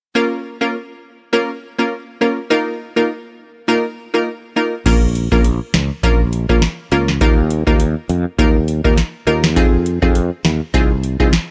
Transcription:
0.15 synth stab A#3 C#4 F4 A#4
0.61 synth stab A#3 C#4 F4 A#4
1.33 synth stab A#3 C#4 F4 A#4
1.79 synth stab A#3 C#4 F4 A#4
2.21 synth stab A#3 C#4 F4 A#4
2.50 synth stab A#3 D#4 F4 A#4
2.96 synth stab A#3 D#4 F4 A#4
3.68 synth stab A#3 D#4 F4 A#4
4.14 synth stab A#3 D#4 F4 A#4
4.56 synth stab A#3 D#4 F4 A#4
4.86 fretless electric bass A#1, synth stab A#3 C#4 F4 A#4, kick, closed hi-hat, crash
5.15 closed hi-hat
5.32 fretless electric bass A#1, synth stab A#3 C#4 F4 A#4, kick
5.44 closed hi-hat
5.74 fretless electric bass C#2, snare, closed hi-hat
6.03 fretless electric bass A#1, synth stab A#3 C#4 F4 A#4, kick, closed hi-hat
6.33 closed hi-hat
6.49 fretless electric bass A#1, synth stab A#3 C#4 F4 A#4, kick
6.62 snare, closed hi-hat
6.92 fretless electric bass C#2, synth stab A#3 C#4 F4 A#4, closed hi-hat
7.08 snare
7.21 fretless electric bass D#2, synth stab A#3 D#4 F4 A#4, kick, closed hi-hat
7.50 closed hi-hat
7.67 fretless electric bass D#2, synth stab A#3 D#4 F4 A#4, kick
7.80 closed hi-hat
8.09 fretless electric bass F2, closed hi-hat
8.38 fretless electric bass D#2, synth stab A#3 D#4 F4 A#4, kick, closed hi-hat
8.68 closed hi-hat
8.84 fretless electric bass D#2, synth stab A#3 D#4 F4 A#4, kick
8.98 snare, closed hi-hat
9.27 fretless electric bass D#2, synth stab A#3 D#4 F4 A#4, closed hi-hat
9.44 snare
9.56 fretless electric bass F2, synth stab C4 D#4 F4 G#4, kick, closed hi-hat
9.86 closed hi-hat
10.02 fretless electric bass F2, synth stab C4 D#4 F4 G#4, kick
10.15 closed hi-hat
10.45 fretless electric bass D#2, snare, closed hi-hat
10.74 fretless electric bass C2, synth stab C4 D#4 F4 G#4, kick, closed hi-hat
11.04 closed hi-hat
11.20 fretless electric bass C2, synth stab C4 D#4 F4 G#4, kick
11.33 snare, closed hi-hat

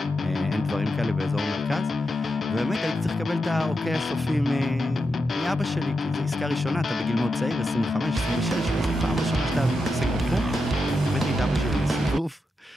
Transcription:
0.01 distorted electric guitar G2 D3
0.19 distorted electric guitar G2 D3
0.35 distorted electric guitar G2 D3
0.52 distorted electric guitar G2 D3
0.69 distorted electric guitar G2 D3
0.86 distorted electric guitar G2 D3
1.04 distorted electric guitar G2 D3
1.20 distorted electric guitar G2 D3
1.38 distorted electric guitar D3 A3 D4
1.55 distorted electric guitar D3 A3
1.72 distorted electric guitar D3 A3
1.90 distorted electric guitar D3 A3
2.08 distorted electric guitar D3 A3
2.24 distorted electric guitar D3 A3
2.41 distorted electric guitar D3 A3
2.57 distorted electric guitar D3 A3
2.74 distorted electric guitar A2 E3 A3
2.91 distorted electric guitar A2 E3
3.08 distorted electric guitar A2 E3
3.25 distorted electric guitar A2 E3
3.43 distorted electric guitar A2 E3
3.60 distorted electric guitar A2 E3
3.77 distorted electric guitar A2 E3
3.94 distorted electric guitar E2 B2 E3
4.11 distorted electric guitar E2 B2
4.27 distorted electric guitar E2 B2
4.46 distorted electric guitar E2 B2
4.61 distorted electric guitar E2 B2
4.80 distorted electric guitar E2 B2
4.96 distorted electric guitar E2 B2
5.14 distorted electric guitar E2 B2
5.30 distorted electric guitar G2 D3 G3
5.47 distorted electric guitar G2 D3
5.64 distorted electric guitar G2 D3
5.82 distorted electric guitar G2 D3
5.98 distorted electric guitar G2 D3
6.14 distorted electric guitar G2 D3
6.32 distorted electric guitar G2 D3
6.51 distorted electric guitar G2 D3
6.67 distorted electric guitar G2 D3
6.84 distorted electric guitar D3 A3 D4
7.00 distorted electric guitar D3 A3
7.17 distorted electric guitar D3 A3
7.33 distorted electric guitar D3 A3
7.51 distorted electric guitar D3 A3
7.67 distorted electric guitar D3 A3
7.83 distorted electric guitar D3 A3
8.01 distorted electric guitar D3 A3
8.16 picked electric bass A1, distorted electric guitar A2 E3 A3, kick, open hi-hat
8.34 picked electric bass A1, distorted electric guitar A2 E3
8.51 picked electric bass A1, distorted electric guitar A2 E3, snare, open hi-hat
8.67 picked electric bass A1, distorted electric guitar A2 E3, kick
8.84 picked electric bass E2, distorted electric guitar A2 E3, kick, open hi-hat
9.01 picked electric bass E1, distorted electric guitar A2 E3, kick
9.17 picked electric bass E2, distorted electric guitar A2 E3, snare, open hi-hat
9.35 picked electric bass E1, distorted electric guitar E2 B2 E3, kick
9.51 picked electric bass E1, distorted electric guitar E2 B2, open hi-hat
9.69 picked electric bass B1, distorted electric guitar E2 B2
9.86 picked electric bass E1, distorted electric guitar E2 B2, snare, open hi-hat
10.03 picked electric bass E1, distorted electric guitar E2 B2, kick
10.19 picked electric bass D2, distorted electric guitar E2 B2, kick, open hi-hat
10.36 picked electric bass B1, distorted electric guitar E2 B2, kick
10.53 picked electric bass E1, distorted electric guitar E2 B2, snare, open hi-hat
10.71 picked electric bass G1, distorted electric guitar G2 D3 G3, kick
10.88 picked electric bass G1, distorted electric guitar G2 D3, open hi-hat
11.05 picked electric bass G1, distorted electric guitar G2 D3
11.21 picked electric bass G1, distorted electric guitar G2 D3, snare, open hi-hat
11.38 picked electric bass G1, distorted electric guitar G2 D3, kick
11.55 picked electric bass D2, distorted electric guitar G2 D3, kick, open hi-hat
11.72 picked electric bass D2, distorted electric guitar G2 D3, kick
11.89 picked electric bass D2, distorted electric guitar G2 D3, snare, open hi-hat
12.07 picked electric bass C#2, distorted electric guitar G2 D3, kick

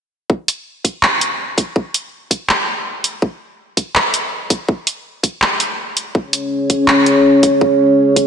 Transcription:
0.30 kick
0.48 closed hi-hat
0.84 kick, closed hi-hat
1.03 clap
1.21 closed hi-hat
1.58 kick, closed hi-hat
1.76 kick
1.94 closed hi-hat
2.31 kick, closed hi-hat
2.49 clap
3.04 closed hi-hat
3.22 kick
3.77 kick, closed hi-hat
3.95 clap
4.14 closed hi-hat
4.50 kick, closed hi-hat
4.68 kick
4.87 closed hi-hat
5.23 kick, closed hi-hat
5.42 clap
5.60 closed hi-hat
5.97 closed hi-hat
6.15 analog synth pad C#4 G#4 C#5, kick
6.33 closed hi-hat
6.70 kick, closed hi-hat
6.88 clap
7.06 closed hi-hat
7.43 kick, closed hi-hat
7.61 kick
8.16 kick, closed hi-hat

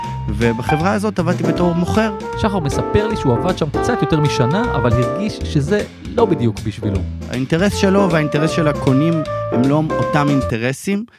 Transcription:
Already playing: upright piano A#5
0.03 upright bass C2, kick, snare, ride
0.29 kick
0.41 upright bass E2, upright piano A5, kick, snare, hi-hat pedal, ride
0.67 upright piano G5, kick, ride
0.80 upright bass G2, kick, ride
1.18 upright bass B2, hi-hat pedal
1.31 snare
1.43 upright piano C3 G3 A#3 D4 E4, snare
1.56 upright bass E2, flugelhorn E4, kick, crash
1.85 flugelhorn G4
1.94 upright bass D2, flugelhorn A4, kick, hi-hat pedal, ride
2.20 flugelhorn A#4, snare, ride
2.32 upright bass A#1, kick, ride
2.61 flugelhorn G4
2.71 upright bass G1, upright piano A#3 C4 D4 E4 G4, flugelhorn A4, kick, hi-hat pedal, ride
2.96 flugelhorn A#4, muted upright bass stroke, snare
3.10 upright bass F1, flugelhorn A4, kick, ride
3.35 upright piano A3 C4 D#4 F4 G4
3.48 upright bass A1, kick, snare, hi-hat pedal, ride
3.74 upright piano A3 C4 D#4 F4 A4, flugelhorn G4, kick, crash
3.87 upright bass G1
4.13 flugelhorn A4
4.25 upright bass A#1, kick, hi-hat pedal, ride
4.51 flugelhorn A#4, ride
4.64 upright bass C2, kick, ride
4.89 flugelhorn D5, muted upright bass stroke, snare
5.02 upright bass D2, upright piano A#3 C4 D4 E4 G4, kick, hi-hat pedal, ride
5.41 upright bass E2, kick, ride
5.67 snare
5.79 upright bass F2, kick, snare, hi-hat pedal, ride
6.05 kick, ride
6.17 upright bass G2, upright piano G3 A#3 D4 F4 A4, kick, ride
6.56 upright bass F2, kick, hi-hat pedal, ride
6.82 upright piano G3 C4 D4 E4 A#4
6.95 upright bass E2, kick, ride
7.21 snare
7.33 upright bass G2, kick, hi-hat pedal, ride
7.59 kick, ride
7.72 upright bass F2, flugelhorn A4, kick, ride
7.85 snare
7.97 upright piano G3 C4 D#4 F4 A4, flugelhorn C5, snare
8.10 upright bass D#2, flugelhorn D5, kick, hi-hat pedal, ride
8.35 upright piano G3 C4 D#4 F4 A4, flugelhorn D#5, ride
8.48 upright bass C2, flugelhorn D5, kick, ride
8.74 flugelhorn C5, snare
8.87 upright bass A#1, flugelhorn D5, kick, hi-hat pedal, ride
9.12 flugelhorn D#5, ride
9.25 upright bass A1, flugelhorn D5, kick, ride
9.52 upright piano G3 C4 D#4 F4 A4
9.63 upright bass C2, kick, hi-hat pedal, ride
9.90 upright piano G3 C4 D#4 F4 C5, flugelhorn C5, snare, ride
10.02 upright bass D#2, kick, snare, ride
10.27 flugelhorn D5, muted upright bass stroke, snare, ride
10.40 upright bass F2, hi-hat pedal

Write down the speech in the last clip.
ובחברה הזאת עבדתי בתור מוכר. שחר מספר לי שהוא עבד שם קצת יותר משנה, אבל הרגיש שזה לא בדיוק בשבילו. האינטרס שלו והאינטרס של הקונים הם לא אותם אינטרסים.